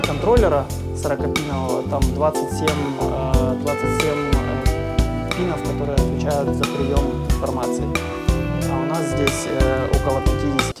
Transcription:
Already playing: G3 D4 E4 G4 A4 C5
0.04 A1, cross-stick, closed hi-hat
0.36 F1 C4 F4 G4 A4, kick, closed hi-hat
0.70 F1, closed hi-hat
1.03 closed hi-hat
1.19 E2 C4 F4 G4 A4
1.36 muted fingered electric bass stroke, cross-stick, closed hi-hat
1.52 F2
1.68 C4 F4 G4 A4, closed hi-hat
1.85 G2
2.02 F2, kick, closed hi-hat
2.34 C4 F4 G4 A4 A5, closed hi-hat
2.51 G2 G5
2.68 F2 F5, cross-stick, closed hi-hat
3.00 C2 C4 F4 G4 A4, closed hi-hat
3.17 D2
3.33 G1 G2 B3 D4 G4 B4, kick, closed hi-hat
3.67 B3 A4, closed hi-hat
3.83 A1 B3 D4 G4 B4
4.00 D4, cross-stick, closed hi-hat
4.32 G1 B3 D4 G4 B4, kick, closed hi-hat
4.66 G1 E4 G4, kick, closed hi-hat
4.98 A1 B3 D4 G4 B4, kick, closed hi-hat
5.31 B1 D4 G4, cross-stick, closed hi-hat
5.64 B1 B3 D4 G4 B4, closed hi-hat
5.97 E1 E3 B3 E4 F#4 B4, kick, closed hi-hat
6.31 B3, closed hi-hat
6.47 E1 B3 E4 F#4 B4
6.63 E4, cross-stick, closed hi-hat
6.80 E2
6.96 B3 E4 F#4 B4, kick, closed hi-hat
7.13 D2
7.30 E2 F#4, kick, closed hi-hat
7.46 closed hi-hat
7.62 B3 E4 F#4 B4, closed hi-hat
7.79 D2
7.95 E2 D4 F#4, cross-stick, closed hi-hat
8.28 E1 E3 D4 E4 G4 C5, kick, closed hi-hat
8.45 B1
8.61 E1 E3 E4, closed hi-hat
8.94 C4, closed hi-hat
9.11 G1 D4 E4 G4 C5
9.27 D4, cross-stick, closed hi-hat
9.60 E1 C4 D4 E4 G4 C5, kick, closed hi-hat
9.93 E1 G4, kick, closed hi-hat
10.10 closed hi-hat
10.26 G1 D4 E4 G4 C5, kick, closed hi-hat
10.59 A1 G4, cross-stick, closed hi-hat

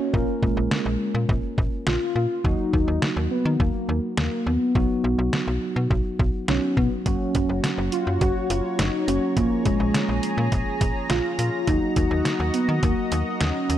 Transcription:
Already playing: A#3 C#4 F#4 C#5
0.14 A#1 A#3 C#4 F4 A#4, kick
0.43 A#1 G#3, kick
0.57 A#1
0.71 snare
0.86 A#1
1.15 A#2
1.29 A#1, kick
1.58 A#1, kick
1.87 A#1 F4, snare
2.15 A#2 F4
2.44 D#2 F#3 A#3 D#4 F#4, kick
2.73 D#2, kick
2.88 D#2
3.02 snare
3.17 D#2
3.31 B3
3.45 D#3
3.60 D#2 A#3, kick
3.89 D#2
4.17 D#2 A#3, snare
4.46 D#2 B3
4.75 B1 F#3 B3 D#4 F#4, kick
5.04 B1
5.18 B1
5.33 snare
5.47 B1
5.76 B2
5.91 B1, kick
6.19 B1, kick
6.48 B1 F#3 B3 C#4 D#4 F#4, snare
6.77 B2 B3, kick
7.06 F#1 F#3 A#3 C#4 F#4 C#5 A#5, kick, closed hi-hat
7.35 F#1, kick, closed hi-hat
7.49 F#1
7.64 snare, closed hi-hat
7.78 F#1
7.92 F4, closed hi-hat
8.07 F#2
8.21 F#1 F#4, kick, closed hi-hat
8.50 F#1 F4, closed hi-hat
8.79 F#1 D#4, snare, closed hi-hat
9.08 F#1 F#3 A#3 C#4 F#4, closed hi-hat
9.37 A#1 F3 A#3 C#4 F4 G#4, kick, closed hi-hat
9.65 A#1 G#3, kick, closed hi-hat
9.80 A#1
9.94 snare, closed hi-hat
10.09 A#1
10.23 closed hi-hat
10.38 A#2
10.52 A#1, kick, closed hi-hat
10.81 A#1, kick, closed hi-hat
11.10 A#1 F4, snare, closed hi-hat
11.39 A#2 F4, closed hi-hat
11.67 D#2 F#3 A#3 D#4 F#4 D#5, kick, closed hi-hat
11.96 D#2, kick, closed hi-hat
12.11 D#2
12.25 snare, closed hi-hat
12.40 D#2
12.54 B3, closed hi-hat
12.69 D#3
12.83 D#2 A#3, kick, closed hi-hat
13.12 D#2, closed hi-hat
13.41 D#2 C#4, snare, closed hi-hat
13.70 D#2, closed hi-hat

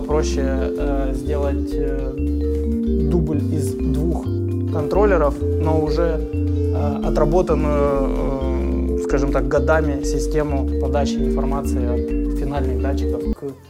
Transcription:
0.10 C2 F4
0.34 C4
0.57 A4
0.80 G1 D4
1.25 D2 G4
1.48 D4
1.72 G1 A#4
2.18 D2 D4
2.41 A#4
2.64 A#3
2.87 C2 G4
3.33 G2 C4
3.56 G4
3.80 C2 C4
4.26 G2 F4
4.49 C4
4.72 A4
4.95 A#1 D4
5.41 F2 A4
5.64 D4
5.87 A#1 A#4
6.33 F2 D4
6.56 A4
6.79 A3
7.03 F1 F4
7.49 C2 C4
7.72 A4
7.95 F1 C4
8.41 C2 F4
8.64 C4
8.87 A4
9.10 G1 D4
9.57 D2 A#4
9.80 D4
10.03 G1 A#4
10.49 D2 D4
10.72 A#4
10.95 A#3
11.18 G1 G4
11.64 D2 D4
11.88 A#4
12.10 G1 D4
12.56 D2 G4
12.79 D4
13.02 A#4
13.25 A1 A3

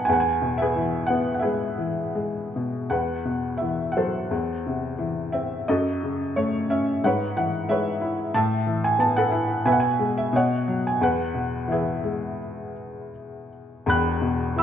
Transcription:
Already playing: B2 F#3 D#4 B4 D#5 F#5 G#5 A5
0.05 E2 B4 G#5
0.13 F#5
0.20 G#5
0.42 B2
0.58 E5
0.62 G#4 B4
0.76 E3
1.07 B3 F#5
1.34 F#5
1.39 G#4 B4 E5
1.45 G#3
1.78 E3
2.15 G#3
2.56 B2
2.90 E2 B4 F#5
3.25 B2
3.57 E5
3.62 E3
3.92 F#3 F#5
3.97 A4 C5
4.31 E2
4.66 C3
4.98 E3
5.32 C4 E5
5.68 F#2 F#4 A4 D#5
6.03 C#3
6.36 A3 C#5
6.70 C#4 E5
7.04 G#2 B4 C#5 F#5
7.37 E3 F#5
7.69 G#3 B4 C#5 E5
8.01 E4
8.34 A2 E5 A5
8.67 E3
8.84 G#5
8.99 B3 A5
9.17 A4 B4 F#5
9.32 E4
9.65 B2 B4 E5 G#5
9.72 F#5
9.80 G#5
9.99 G#3
10.18 E5
10.33 B2 C#5 D#5 F#5
10.68 F#3
10.87 G#5
11.01 E2 B4 F#5
11.34 B2
11.68 E3 G#4 B4 E5
12.04 G#3
13.86 E1 E2 B5 F#6
14.21 B2
14.56 E3 E6

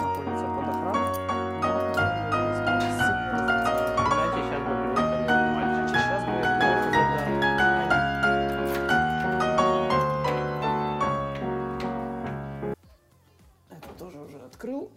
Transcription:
Already playing: F#2 A#4 A#5
0.26 A#3 D#4 F#4
0.61 A#3 D#4 F#4
0.94 F#2 C#5 C#6
1.29 A#3 C#4 F#4 C#5 C#6
1.62 A#3 C#4 F#4 D#5 D#6
1.97 G#1 F5 F6
2.32 B3 F4 D#5 D#6
2.67 B3 F4 F5 F6
2.99 A#1 F#5 F#6
3.32 A#3 C#4 F#4
3.48 F5 F6
3.65 A#3 C#4 F#4 D#5 D#6
3.97 A#1 C#6
4.05 B5
4.11 C#5 C#6
4.31 A#3 C#4 F#4
4.65 A#3 C#4 F#4
4.96 D#2 D#5 D#6
5.28 A#3 D#4 F#4 F#5 F#6
5.62 A#3 D#4 F#4
5.94 B1 G#5 G#6
6.28 G#3 D#4 F#4
6.43 F#5 F#6
6.61 G#3 D#4 F#4 G#5 G#6
6.93 C#2 A#5 A#6
7.26 G#3 C#4 F4
7.42 G#5 G#6
7.58 G#3 C#4 F4 F#5 F#6
7.90 C#2 F5 F6
8.23 G#3 C#4 F4 F5 F6
8.57 G#3 C#4 F4
8.89 D#2 F#5 F#6
9.24 F#3 A#3 F#4
9.40 D#5 D#6
9.58 F#3 A#3 F#4 C#5 C#6
9.90 D2 C5 C6
10.24 A3 D4 F#4 B4 B5
10.62 A3 D4 F#4 A4 A5
11.01 C#2 C#5 C#6
11.41 F#3 A#3 F#4
11.82 F#3 A#3 F#4
12.24 C#2
12.62 F3 G#3 G#4

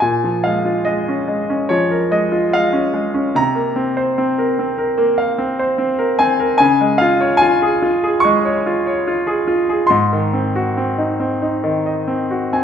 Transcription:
0.00 A#2 G#5
0.24 F3
0.44 G#3 F5
0.65 F4
0.85 G#3 D#5
1.08 C#4
1.28 G#3
1.50 C#4
1.69 F3 C#5
1.91 A#4
2.11 G#3 D#5
2.32 F4
2.53 G#3 F5
2.73 C#4
2.94 G#3
3.14 C#4
3.35 C3 A#5
3.55 A#3
3.76 C4
3.97 C5
4.18 C4
4.38 A#4
4.59 C4
4.78 A#4
4.98 A#3
5.18 F5
5.38 C4
5.59 C5
5.78 C4
5.99 A#4
6.19 C4 G#5
6.40 A#4
6.58 C#3 G#5
6.81 G#3
6.98 F4 F5
7.21 C#5
7.37 G#5
7.42 F4
7.62 G#4
7.82 F4
8.04 G#4
8.20 C#6
8.25 G#3
8.45 C#5
8.66 F4
8.87 C#5
9.07 F4
9.27 G#4
9.48 F4
9.69 G#4
9.87 G#2 C6
10.13 D#3
10.33 C4
10.56 F#4
10.77 C4
10.98 D#4
11.20 C4
11.42 D#4
11.64 D#3
11.86 D#5
12.08 C4
12.31 F#4
12.53 C4 G#5

